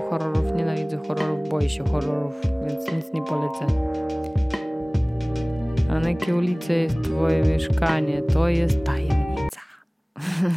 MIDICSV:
0, 0, Header, 1, 7, 480
1, 0, Start_track
1, 0, Key_signature, -3, "major"
1, 0, Tempo, 833333
1, 203, Time_signature, 4, 2, 24, 8
1, 5468, End_track
2, 0, Start_track
2, 0, Title_t, "Vibraphone"
2, 0, Program_c, 0, 11
2, 0, Control_c, 0, 64, 127
2, 0, Note_on_c, 0, 67, 55
2, 0, Note_on_c, 0, 70, 53
2, 0, Note_on_c, 0, 72, 66
2, 0, Note_on_c, 0, 75, 66
2, 0, Note_on_c, 0, 79, 64
2, 0, Note_on_c, 0, 80, 62
2, 0, Note_on_c, 0, 82, 60
2, 112, Note_off_c, 0, 72, 0
2, 114, Note_off_c, 0, 67, 0
2, 127, Note_off_c, 0, 70, 0
2, 127, Note_on_c, 0, 70, 54
2, 133, Note_on_c, 0, 63, 47
2, 171, Note_on_c, 0, 55, 67
2, 198, Note_on_c, 0, 67, 69
2, 210, Note_off_c, 0, 82, 0
2, 210, Control_c, 0, 64, 0
2, 211, Note_off_c, 0, 75, 0
2, 211, Note_off_c, 0, 80, 0
2, 213, Note_off_c, 0, 79, 0
2, 219, Note_off_c, 0, 70, 0
2, 226, Note_on_c, 0, 70, 64
2, 254, Note_on_c, 0, 77, 77
2, 297, Control_c, 0, 64, 127
2, 353, Note_off_c, 0, 63, 0
2, 1127, Note_off_c, 0, 55, 0
2, 1129, Note_on_c, 0, 60, 65
2, 1141, Note_off_c, 0, 67, 0
2, 1151, Note_off_c, 0, 70, 0
2, 1158, Note_on_c, 0, 70, 59
2, 1170, Note_off_c, 0, 77, 0
2, 1170, Control_c, 0, 64, 0
2, 1186, Note_on_c, 0, 73, 62
2, 1213, Note_on_c, 0, 76, 73
2, 1272, Control_c, 0, 64, 127
2, 1410, Note_off_c, 0, 73, 0
2, 1423, Note_off_c, 0, 76, 0
2, 1807, Note_on_c, 0, 84, 56
2, 1811, Note_on_c, 0, 79, 50
2, 1884, Note_off_c, 0, 84, 0
2, 1886, Note_off_c, 0, 79, 0
2, 1892, Note_on_c, 0, 82, 67
2, 1894, Note_on_c, 0, 76, 55
2, 2033, Note_off_c, 0, 82, 0
2, 2035, Note_off_c, 0, 76, 0
2, 2044, Note_on_c, 0, 79, 61
2, 2050, Note_on_c, 0, 73, 48
2, 2084, Note_on_c, 0, 63, 79
2, 2086, Note_off_c, 0, 60, 0
2, 2101, Note_off_c, 0, 70, 0
2, 2112, Note_on_c, 0, 70, 69
2, 2130, Control_c, 0, 64, 0
2, 2139, Note_on_c, 0, 74, 70
2, 2161, Note_off_c, 0, 79, 0
2, 2168, Note_on_c, 0, 79, 87
2, 2222, Control_c, 0, 64, 127
2, 2272, Note_off_c, 0, 73, 0
2, 4000, Note_off_c, 0, 63, 0
2, 4011, Note_on_c, 0, 63, 76
2, 4014, Note_off_c, 0, 70, 0
2, 4028, Note_off_c, 0, 74, 0
2, 4042, Note_off_c, 0, 79, 0
2, 4049, Control_c, 0, 64, 0
2, 4053, Note_on_c, 0, 67, 71
2, 4097, Note_on_c, 0, 73, 84
2, 4163, Control_c, 0, 64, 127
2, 5468, Note_off_c, 0, 63, 0
2, 5468, Note_off_c, 0, 67, 0
2, 5468, Note_off_c, 0, 73, 0
2, 5468, End_track
3, 0, Start_track
3, 0, Title_t, "Clean electric guitar"
3, 0, Program_c, 1, 27
3, 5243, Note_on_c, 1, 67, 78
3, 5389, Note_off_c, 1, 67, 0
3, 5395, Note_on_c, 1, 70, 80
3, 5468, Note_off_c, 1, 70, 0
3, 5468, End_track
4, 0, Start_track
4, 0, Title_t, "Ambient pad"
4, 0, Program_c, 2, 92
4, 2127, Note_on_c, 2, 58, 71
4, 2128, Note_on_c, 2, 51, 82
4, 2128, Note_on_c, 2, 74, 68
4, 2129, Note_on_c, 2, 67, 83
4, 4025, Note_off_c, 2, 58, 0
4, 4026, Note_off_c, 2, 51, 0
4, 4026, Note_off_c, 2, 74, 0
4, 4027, Note_off_c, 2, 67, 0
4, 4050, Note_on_c, 2, 49, 79
4, 4051, Note_on_c, 2, 48, 68
4, 4051, Note_on_c, 2, 55, 72
4, 4051, Note_on_c, 2, 65, 84
4, 5468, Note_off_c, 2, 48, 0
4, 5468, Note_off_c, 2, 49, 0
4, 5468, Note_off_c, 2, 55, 0
4, 5468, Note_off_c, 2, 65, 0
4, 5468, End_track
5, 0, Start_track
5, 0, Title_t, "Upright bass"
5, 0, Program_c, 3, 32
5, 2125, Note_on_c, 3, 39, 98
5, 2456, Note_off_c, 3, 39, 0
5, 2849, Note_on_c, 3, 34, 99
5, 3457, Note_off_c, 3, 34, 0
5, 3485, Note_on_c, 3, 38, 84
5, 3554, Note_off_c, 3, 38, 0
5, 3970, Note_on_c, 3, 34, 96
5, 4037, Note_off_c, 3, 34, 0
5, 4058, Note_on_c, 3, 39, 104
5, 4384, Note_off_c, 3, 39, 0
5, 4774, Note_on_c, 3, 37, 88
5, 5379, Note_off_c, 3, 37, 0
5, 5407, Note_on_c, 3, 37, 88
5, 5468, Note_off_c, 3, 37, 0
5, 5468, End_track
6, 0, Start_track
6, 0, Title_t, "Muted upright bass strokes"
6, 2764, Note_on_c, 9, 29, 46
6, 2821, Note_off_c, 9, 29, 0
6, 4689, Note_on_c, 9, 29, 49
6, 4746, Note_off_c, 9, 29, 0
6, 5468, End_track
7, 0, Start_track
7, 0, Title_t, "Drums"
7, 116, Note_on_c, 9, 42, 43
7, 174, Note_off_c, 9, 42, 0
7, 200, Note_on_c, 9, 36, 95
7, 200, Note_on_c, 9, 42, 61
7, 257, Note_off_c, 9, 42, 0
7, 258, Note_off_c, 9, 36, 0
7, 439, Note_on_c, 9, 42, 62
7, 497, Note_off_c, 9, 42, 0
7, 599, Note_on_c, 9, 42, 39
7, 657, Note_off_c, 9, 42, 0
7, 675, Note_on_c, 9, 42, 72
7, 693, Note_on_c, 9, 37, 110
7, 732, Note_off_c, 9, 42, 0
7, 751, Note_off_c, 9, 37, 0
7, 836, Note_on_c, 9, 42, 30
7, 894, Note_off_c, 9, 42, 0
7, 924, Note_on_c, 9, 36, 81
7, 926, Note_on_c, 9, 42, 59
7, 981, Note_off_c, 9, 36, 0
7, 984, Note_off_c, 9, 42, 0
7, 1070, Note_on_c, 9, 36, 77
7, 1074, Note_on_c, 9, 42, 47
7, 1127, Note_off_c, 9, 36, 0
7, 1131, Note_off_c, 9, 42, 0
7, 1159, Note_on_c, 9, 42, 73
7, 1216, Note_off_c, 9, 42, 0
7, 1396, Note_on_c, 9, 42, 69
7, 1404, Note_on_c, 9, 36, 84
7, 1453, Note_off_c, 9, 42, 0
7, 1462, Note_off_c, 9, 36, 0
7, 1549, Note_on_c, 9, 42, 49
7, 1607, Note_off_c, 9, 42, 0
7, 1645, Note_on_c, 9, 42, 83
7, 1658, Note_on_c, 9, 37, 96
7, 1702, Note_off_c, 9, 42, 0
7, 1716, Note_off_c, 9, 37, 0
7, 1880, Note_on_c, 9, 42, 57
7, 1937, Note_off_c, 9, 42, 0
7, 2038, Note_on_c, 9, 42, 43
7, 2096, Note_off_c, 9, 42, 0
7, 2122, Note_on_c, 9, 36, 114
7, 2124, Note_on_c, 9, 42, 70
7, 2180, Note_off_c, 9, 36, 0
7, 2182, Note_off_c, 9, 42, 0
7, 2272, Note_on_c, 9, 42, 32
7, 2330, Note_off_c, 9, 42, 0
7, 2359, Note_on_c, 9, 42, 66
7, 2417, Note_off_c, 9, 42, 0
7, 2509, Note_on_c, 9, 36, 84
7, 2520, Note_on_c, 9, 42, 47
7, 2566, Note_off_c, 9, 36, 0
7, 2578, Note_off_c, 9, 42, 0
7, 2594, Note_on_c, 9, 42, 76
7, 2612, Note_on_c, 9, 37, 113
7, 2651, Note_off_c, 9, 42, 0
7, 2670, Note_off_c, 9, 37, 0
7, 2847, Note_on_c, 9, 36, 92
7, 2848, Note_on_c, 9, 42, 69
7, 2904, Note_off_c, 9, 36, 0
7, 2906, Note_off_c, 9, 42, 0
7, 2998, Note_on_c, 9, 42, 53
7, 3055, Note_off_c, 9, 42, 0
7, 3084, Note_on_c, 9, 42, 84
7, 3142, Note_off_c, 9, 42, 0
7, 3325, Note_on_c, 9, 42, 78
7, 3330, Note_on_c, 9, 36, 88
7, 3382, Note_off_c, 9, 42, 0
7, 3388, Note_off_c, 9, 36, 0
7, 3476, Note_on_c, 9, 42, 54
7, 3533, Note_off_c, 9, 42, 0
7, 3570, Note_on_c, 9, 42, 93
7, 3584, Note_on_c, 9, 37, 108
7, 3628, Note_off_c, 9, 42, 0
7, 3641, Note_off_c, 9, 37, 0
7, 3729, Note_on_c, 9, 42, 33
7, 3786, Note_off_c, 9, 42, 0
7, 3808, Note_on_c, 9, 42, 67
7, 3866, Note_off_c, 9, 42, 0
7, 3970, Note_on_c, 9, 42, 47
7, 4028, Note_off_c, 9, 42, 0
7, 4053, Note_on_c, 9, 42, 73
7, 4111, Note_off_c, 9, 42, 0
7, 4202, Note_on_c, 9, 42, 32
7, 4260, Note_off_c, 9, 42, 0
7, 4280, Note_on_c, 9, 36, 96
7, 4290, Note_on_c, 9, 42, 69
7, 4338, Note_off_c, 9, 36, 0
7, 4348, Note_off_c, 9, 42, 0
7, 4435, Note_on_c, 9, 36, 91
7, 4452, Note_on_c, 9, 42, 44
7, 4493, Note_off_c, 9, 36, 0
7, 4510, Note_off_c, 9, 42, 0
7, 4528, Note_on_c, 9, 42, 84
7, 4546, Note_on_c, 9, 37, 120
7, 4585, Note_off_c, 9, 42, 0
7, 4604, Note_off_c, 9, 37, 0
7, 4772, Note_on_c, 9, 36, 88
7, 4780, Note_on_c, 9, 42, 70
7, 4830, Note_off_c, 9, 36, 0
7, 4837, Note_off_c, 9, 42, 0
7, 4926, Note_on_c, 9, 42, 51
7, 4983, Note_off_c, 9, 42, 0
7, 5009, Note_on_c, 9, 42, 84
7, 5010, Note_on_c, 9, 36, 91
7, 5066, Note_off_c, 9, 42, 0
7, 5068, Note_off_c, 9, 36, 0
7, 5244, Note_on_c, 9, 42, 79
7, 5251, Note_on_c, 9, 36, 91
7, 5301, Note_off_c, 9, 42, 0
7, 5308, Note_off_c, 9, 36, 0
7, 5397, Note_on_c, 9, 42, 53
7, 5454, Note_off_c, 9, 42, 0
7, 5468, End_track
0, 0, End_of_file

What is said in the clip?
horrorów, nienawidzę horrorów, boję się horrorów, więc nic nie polecę. A na jakiej ulicy jest twoje mieszkanie? To jest tajemnica.